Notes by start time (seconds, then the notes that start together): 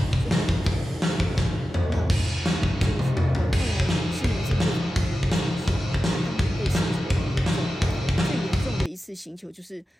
0.13 kick
0.31 snare, open hi-hat
0.49 kick
0.66 kick, open hi-hat
1.02 snare, open hi-hat
1.20 kick
1.37 kick, snare
1.74 mid tom
1.92 floor tom
2.10 kick, crash
2.45 snare, crash
2.63 kick
2.81 kick, snare
2.99 high tom
3.17 mid tom
3.35 floor tom
3.53 kick, crash
3.80 kick
3.89 snare, crash
4.24 kick, crash
4.51 kick
4.60 snare, crash
4.96 kick, crash
5.23 kick
5.31 snare, crash
5.68 kick, crash
5.94 kick
6.04 snare, crash
6.39 kick, crash
6.66 kick
6.75 snare, crash
7.10 kick, crash
7.37 kick
7.46 snare, crash
7.82 kick, crash
8.09 kick
8.18 snare, crash
8.53 kick, crash
8.80 kick